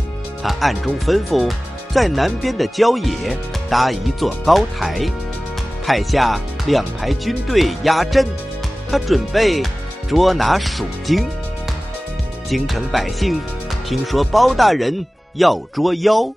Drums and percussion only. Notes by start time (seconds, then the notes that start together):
0.24 closed hi-hat
0.38 closed hi-hat
0.50 kick, clap, closed hi-hat
0.63 closed hi-hat
0.75 closed hi-hat
0.88 closed hi-hat
1.00 kick, closed hi-hat
1.14 closed hi-hat
1.26 closed hi-hat
1.39 closed hi-hat
1.51 kick, clap, closed hi-hat
1.64 closed hi-hat
1.78 closed hi-hat
1.90 kick, closed hi-hat
2.02 kick, closed hi-hat
2.15 clap, closed hi-hat
2.28 closed hi-hat
2.41 closed hi-hat
3.04 kick, closed hi-hat, crash
3.17 closed hi-hat
3.30 closed hi-hat
3.43 closed hi-hat
3.55 kick, clap, closed hi-hat
3.68 closed hi-hat
3.80 closed hi-hat
3.93 closed hi-hat
4.06 kick, closed hi-hat
4.19 closed hi-hat
4.31 closed hi-hat
4.45 closed hi-hat
4.57 kick, clap, closed hi-hat
4.70 closed hi-hat
4.82 closed hi-hat
4.95 closed hi-hat
5.08 kick, closed hi-hat
5.20 closed hi-hat
5.33 closed hi-hat
5.46 closed hi-hat
5.58 kick, clap, closed hi-hat
5.71 closed hi-hat
5.84 closed hi-hat
5.97 kick, closed hi-hat
6.09 kick, closed hi-hat
6.22 clap, closed hi-hat
6.35 closed hi-hat
6.48 closed hi-hat
6.60 kick, clap, closed hi-hat
6.73 closed hi-hat
6.86 closed hi-hat
6.98 closed hi-hat
7.11 kick, closed hi-hat
7.24 closed hi-hat
7.36 closed hi-hat
7.49 closed hi-hat
7.62 kick, clap, closed hi-hat
7.75 closed hi-hat
7.87 closed hi-hat
8.00 closed hi-hat
8.12 kick, closed hi-hat
8.25 closed hi-hat
8.38 closed hi-hat
8.51 closed hi-hat
8.64 kick, clap, closed hi-hat
8.76 closed hi-hat
8.89 closed hi-hat
9.02 closed hi-hat
9.14 kick, closed hi-hat
9.28 closed hi-hat
9.40 closed hi-hat
9.53 closed hi-hat
9.65 kick, clap, closed hi-hat
9.78 closed hi-hat
9.91 closed hi-hat
10.03 kick, closed hi-hat
10.16 kick, closed hi-hat
10.29 clap, closed hi-hat
10.42 closed hi-hat
10.55 closed hi-hat
10.66 kick, clap, closed hi-hat
10.80 closed hi-hat
10.92 closed hi-hat
11.05 closed hi-hat
11.18 kick, closed hi-hat
11.30 closed hi-hat
11.43 closed hi-hat
11.57 closed hi-hat
11.69 kick, clap, closed hi-hat
11.81 closed hi-hat
11.94 closed hi-hat
12.06 closed hi-hat
12.19 kick, closed hi-hat
12.32 closed hi-hat
12.45 closed hi-hat
12.58 closed hi-hat
12.70 kick, clap, closed hi-hat
12.83 closed hi-hat
12.97 closed hi-hat
13.09 closed hi-hat
13.21 kick, closed hi-hat
13.34 closed hi-hat
13.48 closed hi-hat
13.60 closed hi-hat
13.71 kick, clap, closed hi-hat
13.85 closed hi-hat
13.98 closed hi-hat
14.10 kick, closed hi-hat
14.23 kick, closed hi-hat
14.35 clap, closed hi-hat
14.48 closed hi-hat
14.61 closed hi-hat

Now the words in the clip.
他暗中吩咐，在南边的郊野搭一座高台，派下两排军队压阵。他准备捉拿鼠精。京城百姓听说包大人要捉妖，